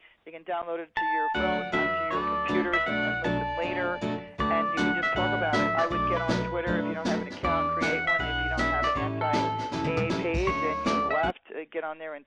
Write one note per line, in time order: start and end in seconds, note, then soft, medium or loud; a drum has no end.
0.97 1.34 A5 medium
1.34 1.65 D2 medium
1.34 1.56 D3 medium
1.34 1.56 F#3 medium
1.34 1.56 A3 medium
1.34 1.56 D4 medium
1.34 1.57 F#4 medium
1.34 1.57 B4 medium
1.34 1.70 D5 medium
1.34 1.70 F#5 medium
1.72 2.05 E2 medium
1.72 1.84 D3 medium
1.72 1.84 F#3 medium
1.72 1.84 A3 medium
1.72 1.85 D4 medium
1.72 1.84 F#4 medium
1.72 1.85 B4 medium
1.72 2.08 B4 medium
1.72 2.08 E5 medium
2.10 2.43 D2 medium
2.10 2.33 D3 medium
2.10 2.33 F#3 medium
2.10 2.33 A3 medium
2.10 2.33 D4 medium
2.10 2.34 F#4 medium
2.10 2.69 A4 medium
2.10 2.33 B4 medium
2.10 2.75 D5 medium
2.48 2.81 C#2 medium
2.48 2.60 D3 medium
2.48 2.60 F#3 medium
2.48 2.60 A3 medium
2.48 2.60 D4 medium
2.48 2.60 F#4 medium
2.48 2.60 B4 medium
2.73 2.86 B4 medium
2.73 2.86 E5 medium
2.86 3.48 B1 medium
2.86 3.08 B2 medium
2.86 3.09 F#3 medium
2.86 3.09 A3 medium
2.86 3.09 D4 medium
2.86 3.09 F#4 medium
2.86 3.22 D5 medium
2.86 3.22 F#5 medium
3.24 3.36 B2 medium
3.24 3.36 F#3 medium
3.24 3.36 A3 medium
3.24 3.36 D4 medium
3.24 3.37 F#4 medium
3.24 4.21 D5 medium
3.24 4.21 A5 medium
3.62 4.24 F#1 medium
3.62 3.84 B2 medium
3.62 3.85 F#3 soft
3.62 3.85 A3 medium
3.62 3.85 D4 medium
3.62 3.85 F#4 medium
4.01 4.13 B2 medium
4.01 4.13 F#3 medium
4.01 4.13 A3 medium
4.01 4.13 D4 medium
4.01 4.13 F#4 medium
4.38 5.00 D2 medium
4.38 4.60 D3 medium
4.38 4.61 F#3 medium
4.38 4.61 A3 medium
4.38 4.61 D4 medium
4.38 4.61 F#4 medium
4.38 4.61 B4 medium
4.38 4.79 D5 medium
4.38 brush sweep medium
4.38 kick soft
4.77 4.89 D3 medium
4.77 4.89 F#3 medium
4.77 4.89 A3 medium
4.77 4.89 D4 medium
4.77 4.89 F#4 medium
4.77 4.90 B4 medium
4.77 5.02 F#5 medium
4.77 snare medium
4.77 hi-hat pedal medium
5.01 5.15 E5 medium
5.01 snare soft
5.15 5.76 A1 medium
5.15 5.37 D3 soft
5.15 5.38 F#3 medium
5.15 5.38 A3 medium
5.15 5.38 D4 medium
5.15 5.38 F#4 medium
5.15 5.38 B4 medium
5.15 5.51 F#5 medium
5.15 brush sweep soft
5.15 kick soft
5.53 5.65 D3 medium
5.53 5.65 F#3 medium
5.53 5.65 A3 medium
5.53 5.65 D4 medium
5.53 5.65 F#4 medium
5.53 5.65 B4 medium
5.53 5.78 E5 medium
5.53 snare medium
5.53 hi-hat pedal medium
5.77 5.84 D5 medium
5.77 snare soft
5.90 6.52 B1 medium
5.90 6.13 B2 medium
5.90 6.13 F#3 medium
5.90 6.13 A3 medium
5.90 6.13 D4 medium
5.90 6.13 F#4 medium
5.90 6.14 D5 medium
5.90 brush sweep medium
5.90 kick soft
6.17 7.30 B4 medium
6.28 6.40 B2 medium
6.28 6.41 F#3 medium
6.28 6.41 A3 medium
6.28 6.41 D4 medium
6.28 6.41 F#4 medium
6.28 snare medium
6.28 hi-hat pedal medium
6.67 7.28 F#2 medium
6.67 6.89 B2 medium
6.67 6.89 F#3 medium
6.67 6.89 A3 medium
6.67 6.89 D4 medium
6.67 6.89 F#4 medium
6.67 brush sweep soft
6.67 kick soft
7.05 7.17 B2 medium
7.05 7.17 F#3 medium
7.05 7.17 A3 medium
7.05 7.17 D4 medium
7.05 7.17 F#4 medium
7.05 snare medium
7.05 hi-hat pedal medium
7.30 snare soft
7.43 8.04 E2 medium
7.43 7.65 E3 medium
7.43 7.66 B3 medium
7.43 7.66 D4 medium
7.43 7.66 G#4 medium
7.43 7.83 D5 medium
7.43 brush sweep soft
7.43 kick soft
7.81 7.92 E3 medium
7.81 7.93 B3 medium
7.81 7.93 D4 medium
7.81 7.93 G#4 medium
7.81 8.07 F#5 medium
7.81 snare medium
7.81 hi-hat pedal medium
8.07 8.19 E5 medium
8.18 8.80 B1 medium
8.18 8.41 E3 medium
8.18 8.41 B3 medium
8.18 8.42 D4 medium
8.18 8.42 G#4 medium
8.18 8.59 F#5 medium
8.18 brush sweep soft
8.18 kick soft
8.57 8.69 E3 medium
8.57 8.70 B3 medium
8.57 8.70 D4 medium
8.57 8.70 G#4 medium
8.57 8.84 E5 medium
8.57 snare medium
8.57 hi-hat pedal medium
8.82 8.97 D5 medium
8.82 snare soft
8.95 9.56 A1 medium
8.95 9.17 E3 medium
8.95 9.17 G3 medium
8.95 9.18 C#4 medium
8.95 9.18 E4 medium
8.95 9.18 A4 medium
8.95 9.04 C#5 medium
8.95 brush sweep soft
8.95 kick soft
9.21 10.31 A4 medium
9.33 9.45 E3 medium
9.33 9.45 G3 medium
9.33 9.45 C#4 medium
9.33 9.45 E4 medium
9.33 9.45 A4 medium
9.33 snare medium
9.33 hi-hat pedal medium
9.58 snare soft
9.71 10.32 E1 medium
9.71 9.94 E3 medium
9.71 9.94 G3 medium
9.71 9.94 C#4 medium
9.71 9.94 E4 medium
9.71 9.94 A4 medium
9.71 snare soft
9.84 high tom medium
9.97 mid tom medium
10.09 10.21 E3 medium
10.09 10.21 G3 medium
10.09 10.21 C#4 medium
10.09 10.22 E4 medium
10.09 10.22 A4 medium
10.09 snare medium
10.09 hi-hat pedal medium
10.34 kick medium
10.34 crash medium
10.47 11.08 D2 medium
10.47 10.69 D3 soft
10.47 10.69 F#3 medium
10.47 10.70 A3 medium
10.47 10.70 C#4 medium
10.47 10.70 F#4 medium
10.47 10.86 C#5 medium
10.47 brush sweep medium
10.47 kick soft
10.85 10.97 D3 medium
10.85 10.97 F#3 medium
10.85 10.97 A3 medium
10.85 10.98 C#4 medium
10.85 10.98 F#4 medium
10.85 11.10 D5 medium
10.85 snare medium
10.85 hi-hat pedal soft
11.11 11.23 E5 medium
11.23 11.30 G1 medium
11.23 11.30 D3 soft
11.23 11.30 F#3 medium
11.23 11.30 A3 medium
11.23 11.30 C#4 medium
11.23 11.30 F#4 medium
11.23 11.30 F#5 medium
11.23 brush sweep soft
11.23 kick soft